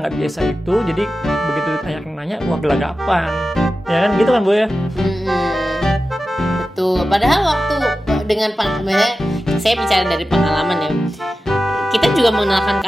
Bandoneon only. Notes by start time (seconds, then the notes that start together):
0.69 F#4 A4
0.97 A4 C5
1.27 A4 D5
2.98 G4 A#4
3.25 A#4 D5
3.55 G4 C5
3.85 G4 A#4
5.26 G4 C5
5.53 C5 D#5
5.83 G4 D5
6.10 A4 C5
6.19 D5
6.26 A4 C5
7.52 A4 D5
7.80 D5 F#5
8.64 A4 D5
8.92 D5 F#5
9.76 G4 A#4
10.04 A#4 D5
10.33 D4 G4
11.19 F4 A4
11.48 G4 B4
12.32 G4 B4
12.40 C5
12.46 G4 B4